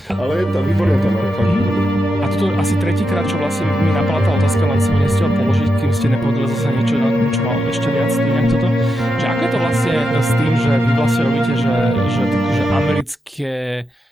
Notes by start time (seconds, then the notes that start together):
0.10 G2 G3 A#3 A#4 D5
0.29 G3 D4
0.47 G3 D4
0.66 G2 G4
0.84 G2 G3
1.03 G3 D4
1.22 G2 G4
1.40 G2 G3
1.59 G2 D4 G4
1.77 G2 G4
1.96 G2 G3
2.14 G2 G4
2.33 G3 D4
2.51 G2 G3
2.69 G2 A#3
2.87 G2 G4
3.06 G2 G3 A#3 C4 A#4 D5
3.25 G3 D4
3.43 G3 D4
3.62 G2 G4
3.81 G2 G3
4.00 G3 D4
4.17 G2 G4
4.36 G2 G3
4.54 G2 A#3 G4
4.74 G2 G4
4.92 G2 G3
5.11 G2 G4
5.29 G3 D4
5.47 G2 G3
5.66 G2 A#3
5.85 G2 G4
6.02 A#2 F3 A#3 A#4 C#5
6.22 A#3 F4
6.40 A#3 F4
6.59 A#2 A#4
6.76 A#2 A#3
6.95 A#3 F4
7.14 A#2 A#4
7.33 A#2 A#3
7.50 A#2 C#4 A#4
7.69 A#2 A#4
7.88 A#2 A#3
8.07 A#2 A#4
8.25 A#3 F4
8.43 A#2 A#3
8.62 A#2 C#4
8.81 A#2 A#4
8.98 A#2 F3 A#3 C4 A#4 F5
9.18 A#3 F4
9.36 A#3 F4
9.55 A#2 A#4
9.73 A#2 A#3
9.92 A#3 F4
10.11 A#2 A#4
10.29 A#2 A#3
10.48 A#2 A#3 A#4
10.66 A#2 A#4
10.85 A#2 A#3
11.03 A#2 A#4
11.21 A#3 F4
11.40 A#2 A#3
11.59 A#2 C#4
11.78 A#2 A#4
11.95 G2 G3 A#3 D4 A#4 D5
12.14 G3 D4
12.33 G3 D4
12.51 G2 G4
12.70 G2 G3
12.88 G3 D4